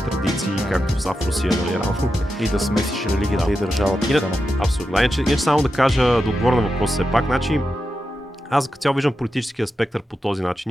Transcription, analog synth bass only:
0.11 C2
0.27 C2
0.58 C2
0.74 C2
0.89 C#2
1.21 C#2
1.36 C#2
1.52 C#2
1.83 A#1
1.99 C#2
2.14 C#2
2.46 G#1
2.61 C#2
2.77 C#2
3.08 C#2
3.24 C#2
3.39 C#2
3.71 C#2
3.86 C#2
4.02 C#2
4.33 A#1
4.49 C#2
4.64 C#2
4.95 G#1
5.11 C#2
5.27 C#2
5.58 C#2
5.74 C#2
5.89 F1

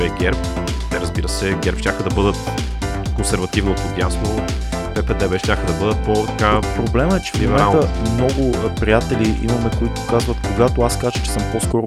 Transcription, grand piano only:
Already playing: D4 G4 B4 F5
0.20 C4 F4 A4 E5
0.56 C4 F4 A4 E5
0.91 C4 F4 A4 E5
1.28 D4 G4 B4 E5
1.52 D4 G4 B4 E5
1.86 D4 G4 B4 E5
2.10 C4 A4 B4 G5
2.47 C4 A4 B4 G5
2.82 D4 G4 B4 F5
3.18 D4 G4 B4 F5
3.66 D4 G4 B4 F5
4.01 C4 F4 A4 E5
4.37 C4 F4 A4 E5
4.72 C4 F4 A4 E5
5.09 D4 G4 B4 E5
5.56 D4 G4 B4 E5
5.91 C4 A4 B4 G5
6.28 C4 A4 B4 G5
6.63 D4 G4 B4 F5
6.99 D4 G4 B4 F5
7.47 D4 G4 B4 F5
7.82 C4 F4 A4 E5
8.18 C4 F4 A4 E5
8.53 C4 F4 A4 E5
8.90 D4 G4 B4 E5
9.14 D4 G4 B4 E5
9.49 D4 G4 B4 E5
9.72 C4 A4 B4 G5
10.09 C4 A4 B4 G5
10.44 D4 G4 B4 F5
10.80 D4 G4 B4 F5
11.28 D4 G4 B4 F5
11.63 C4 F4 A4 E5

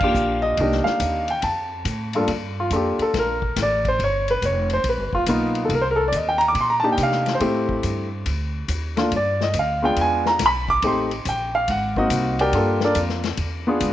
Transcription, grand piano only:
Already playing: F5
0.03 A#3 D4 F4 G4
0.42 D#5
0.60 A#3 D4 D#4 G4
0.84 F5
1.30 G5
1.43 A5
2.15 G2 A#3 D4 F4 A4
2.60 F4
2.72 A#3 D4 F4 A4
2.76 G4
3.02 A4
3.19 A#4
3.62 D5
3.88 C5
4.04 C#5
4.31 B4
4.45 C#5
4.74 C5
4.89 B4
5.15 F4
5.28 A#3 B3 D#4 F4
5.65 A4
5.75 A#4
5.82 C5
5.91 A#4
5.96 A4
6.08 D5
6.16 D#5
6.29 G5
6.38 A#5
6.48 D6
6.61 C6
6.70 A#5
6.80 A#3 D4 D#4 A5
6.84 G4
6.92 G5
7.03 F5
7.35 C5
7.41 A3 C4 E4 G4
8.97 A3 A#3 D4 F4
9.16 D5
9.42 D#5
9.59 F5
9.82 G#3 B3 D4 F4 G5
10.01 G#5
10.27 A#5
10.46 B5
10.70 D6
10.84 A3 C4 D#4 G4 C6
11.29 G5
11.55 F5
11.71 F#5
11.97 A#3 C4 D#4 F#4 D#5
12.41 G4 A#4 D5 G5
12.54 A#3 D4 F4 A4
12.84 D4 A4 A#4 D5
13.67 B3 D4 F4 G#4

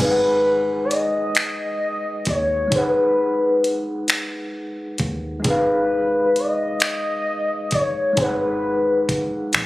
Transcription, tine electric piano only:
Already playing: G#3 D#4 G#5
0.00 G#4 B4
0.05 F5
0.11 F#5
2.68 G#3 D#4
2.73 G#4 B4
2.78 F#5
5.40 G#3 D#4
5.45 G#4 B4
5.50 F5
8.13 G#3 D#4
8.18 G#4 B4
8.24 F#5

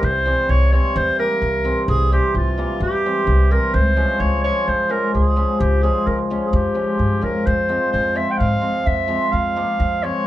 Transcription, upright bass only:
0.03 C2
0.49 C2
0.96 E2
1.42 C2
1.88 C2
2.35 C2
2.80 E2
3.27 C2
3.74 C#2
4.20 C#2
4.68 F2
5.14 C#2
5.60 C#2
6.07 C#2
6.53 F2
6.99 G2
7.23 F2
7.47 F2
7.94 F2
8.40 G#2
8.86 F2
9.33 F2
9.80 F2

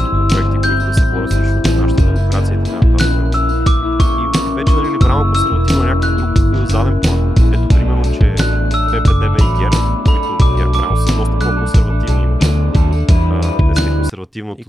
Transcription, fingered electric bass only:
0.12 G1
0.97 A1
1.30 G1
1.64 A1
1.98 F#1
2.82 A#1
5.01 F#1
5.51 E1
6.36 G1
6.69 F#1
7.02 E1
7.37 A#1
7.70 B1
8.21 A1
9.05 F#1
9.38 A1
10.40 B1
10.90 A1
11.41 B1
11.74 A1
12.08 B1
12.41 D2
12.75 D#2
13.08 E2
13.59 D2

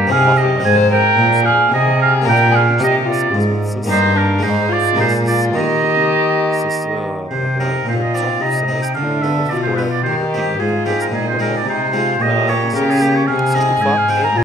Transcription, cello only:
0.10 C3
0.64 G#2
1.17 A#2
1.72 C3
2.27 A#2
2.80 C3
3.34 G#2
3.87 G2
4.43 G#2
4.98 A#2
5.56 D#3
7.30 C3
7.86 A#2
8.41 C3
8.96 D3
9.49 B2
10.04 D#3
10.58 G#2
11.12 A#2
11.66 C3
12.19 A#2
12.73 C#3
13.28 C3
13.82 G#2
14.36 A#2

